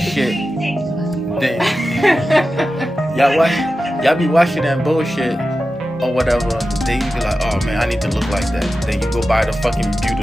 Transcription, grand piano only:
Already playing: F5
0.36 G5
0.56 F5
0.76 D#5
1.37 C#5
1.57 D#5
1.97 F5
2.17 D#5
2.38 C#5
2.57 A#4
2.98 D#5
3.18 F5
3.59 G5
3.78 F5
3.99 D#5
4.59 C5
4.79 E5
5.19 F5
5.39 E5
5.60 C#5
5.80 C5
6.20 D#5
6.40 F5
6.81 G5
7.01 F5
7.21 D#5
7.81 C#5
8.01 D#5
8.41 F5
8.61 D#5
8.82 C#5
9.01 A#4
9.42 D#5
9.63 F5
10.03 G5

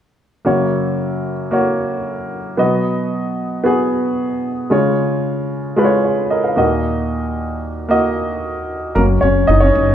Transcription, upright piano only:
0.45 F#2 C#3 A#3 F#4 C#5
1.51 A#3 F#4 C#5
2.57 B2 F#3 B3 F#4 D#5
3.64 B3 F#4 G#4
4.70 C#3 G#3 F4 C#5
5.76 G#3 F4 B4
5.85 C#5
6.04 G#4 C#5
6.30 A#4 D#5
6.44 B4 F5
6.56 D#2 A#2 A#3 F#4 D#5
7.89 A#3 F#4 D#5
8.95 F#3 A#3 C#4 A#4
9.21 C#4 C#5
9.47 D#4 D#5
9.60 C#4 C#5

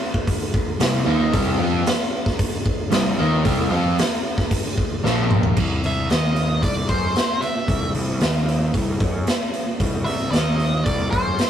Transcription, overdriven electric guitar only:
0.80 C3 G3
1.06 D#3 A#3 D#4
1.33 C3 G3 C4
1.59 F3 C4 F4
2.91 C3 G3
3.19 D#3 A#3 D#4
3.44 C3 G3 C4
3.70 F3 C4 F4
5.04 A#2 F3 A#3

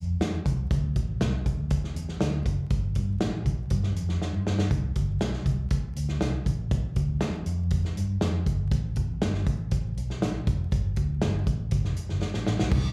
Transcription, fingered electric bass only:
Already playing: F2
0.20 E2
0.45 C2
0.71 D2
0.96 A1
1.20 C2
1.46 D2
1.96 E2
2.21 D2
2.45 F#1
2.70 G1
2.96 G2
3.20 A1
3.46 B1
3.71 G2
3.96 F2
4.21 muted fingered electric bass stroke
4.33 G2
4.46 G2
4.71 C2
4.96 G1
5.21 B1
5.46 C2
5.83 muted fingered electric bass stroke
5.96 D2
6.20 C2
6.46 A1
6.71 B1
6.97 D2
7.21 E2
7.46 F2
7.96 G2
8.22 F2
8.46 G1
8.71 A1
8.96 E2
9.23 G1
9.47 A1
9.97 B1
10.23 A1
10.47 F1
10.72 G1
10.97 D2
11.23 G1
11.47 A1
11.72 G1
11.85 F1
12.11 G1
12.35 A1
12.48 A1
12.60 B1
12.72 C2

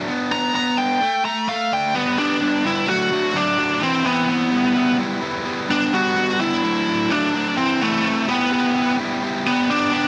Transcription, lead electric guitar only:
0.32 A#5
0.55 A#5
0.78 G5
1.25 A#5
1.49 F5
1.73 G5
1.95 B3
2.19 D4
2.66 E4
2.89 F#4
3.36 D4
3.83 C4
4.07 B3
5.71 D4
5.94 F#4
6.41 E4
7.11 D4
7.58 C4
7.81 A3
8.29 B3
9.47 B3
9.71 D4

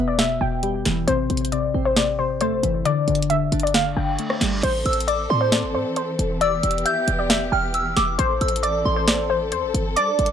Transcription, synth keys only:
Already playing: B2 B3
0.19 B2
0.42 B2
0.63 G3
0.86 E3
1.08 C3
1.31 C3
1.53 C3
1.74 C4
1.97 C3
2.19 C3
2.42 A3
2.63 E3
2.85 D3
3.08 D3
3.31 D3
3.53 D4
3.75 D3
3.96 D3
4.19 A3
4.41 G3

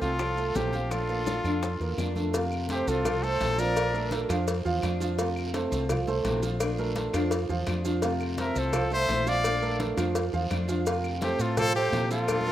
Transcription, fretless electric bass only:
0.02 C2
0.55 A#1
1.44 F2
1.80 E2
1.98 F2
2.87 C2
3.41 A#1
4.30 F2
4.65 E2
4.83 F2
5.72 C2
6.25 A#1
7.14 F2
7.49 E2
7.67 F2
8.56 C2
9.09 A#1
9.97 F2
10.33 E2
10.51 F2
11.39 A2
11.92 A#2

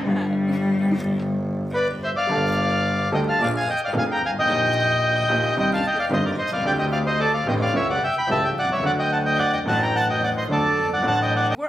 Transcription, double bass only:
0.06 G1
2.29 G1
3.12 D2
3.39 A#1
3.94 F1
4.20 G#1
4.47 A#1
5.30 A#1
5.56 C2
6.10 G1
6.37 C2
6.64 D2
7.46 A1
7.72 C#2
8.27 C#2
8.55 C2
8.82 D2
9.66 A1
10.48 D2
10.77 G1
11.05 A1

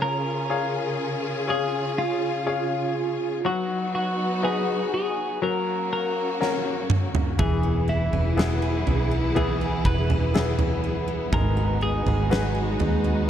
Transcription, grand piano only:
Already playing: C#4
0.50 G#4 C#5 F5
1.47 G#4 C#5 F5
2.47 G#4 C#5 F5
3.45 F#3
4.43 D#4 F#4 B4
5.42 F#3
6.40 C#4 F#4 A#4
7.39 E3
8.37 B3 E4 G#4
9.35 B3 E4 G#4
10.34 B3 E4 G#4
11.32 G#3
12.30 F#4 G#4 B4

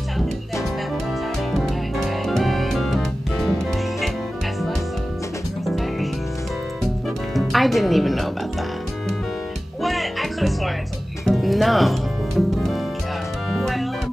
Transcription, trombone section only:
Already playing: D4
0.53 E3 G3 C4
0.88 D4
0.99 G3 C4 E4
1.35 D4
1.56 E3 G3 C4
1.90 F3 G3 C#4
2.24 G3 C#4 F4
2.35 G3 C#4 G4
2.70 G3 C#4 F4
2.94 D#4
3.26 C3 F3 A3
3.61 F3 A3 C4
3.95 F3 A3 D4
4.08 F3 A3 C4
4.28 D3 F3 B3

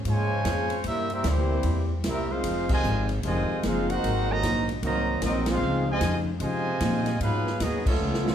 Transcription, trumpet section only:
0.09 F4 C5 C#5 G#5
0.87 C4 G4 A#4 E5
1.13 C4 G4 A#4 E5
1.28 A#3 E4 G4 C5
2.07 C4 G4 A#4 E5
2.31 D#4 G#4 C5 F5
2.72 F4 C5 D#5 G#5
3.25 F4 C5 D#5 G#5
3.66 D#4 G#4 C5 F5
3.90 D#4 A#4 C5 F#5
4.32 F#4 C5 D#5 A#5
4.84 F#4 C5 D#5 A#5
5.24 C4 F#4 A#4 D#5
5.50 D#4 G#4 C5 F5
5.90 F4 C5 D#5 G#5
6.41 F4 C5 D#5 G#5
7.21 D#4 G#4 B4 F5
7.61 B3 F#4 G#4 D#5
7.87 B3 F4 A4 C#5

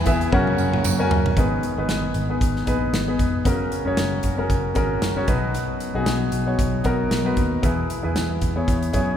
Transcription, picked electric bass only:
0.06 E2
0.32 F#2
0.58 F#2
0.84 F#2
1.10 F#2
1.37 G#1
1.77 G#1
1.88 G#1
2.15 G#1
2.41 G#1
2.67 A#1
2.93 G#1
3.19 F1
3.45 F#1
3.86 F#1
3.97 F#1
4.24 F#1
4.50 F#1
4.76 G#1
5.01 F#1
5.28 B1
5.95 B1
6.06 B1
6.33 B1
6.59 B1
6.85 B1
7.11 B1
7.37 D#2
7.63 E2
8.04 E2
8.15 E2
8.42 E2
8.68 E2
8.94 F#2

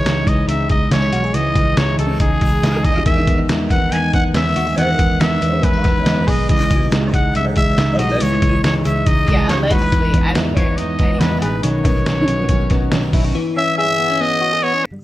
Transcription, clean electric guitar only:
Already playing: E3 G#3 G#4
0.05 D#4
0.27 G#3
0.48 D#4
0.69 G#3
0.91 C#4
1.02 D#4
1.13 F#4
1.24 G#4
1.34 E3
1.56 G#3
1.77 D#4
1.99 G#3
2.20 D#4
2.42 G#3
2.63 D#4
2.85 G#4
3.06 D#3
3.28 B3
3.49 D#4
3.71 B3
3.92 D#4
4.14 B3
4.35 C#4
4.56 F#4
4.67 G#4
4.77 D#3
4.99 B3
5.41 B3
5.63 C#4
5.73 D#4
5.84 B3
6.06 D#4
6.27 G#4
6.49 E3
6.70 G#3
6.92 D#4
7.13 G#3
7.35 D#4
7.56 G#3
7.78 D#4
7.99 F#4
8.10 G#4
8.21 E3
8.42 G#3
8.63 D#4
8.85 G#3
9.07 D#4
9.28 G#3
9.49 D#4
9.71 F#4
9.82 G#4
9.92 E3
10.13 B3
10.35 D#4
10.56 B3
10.78 D#4
10.99 B3
11.21 D#4
11.42 G#4
11.63 D#3
11.85 B3
12.06 C#4
12.28 B3
12.50 C#4
12.71 B3
12.92 C#4
13.14 E4
13.24 F#4
13.35 E3
13.57 C#4
13.78 G#4
13.99 B3
14.10 C#4
14.21 B3
14.41 F#4
14.53 G#4
14.63 B3
14.73 C#4

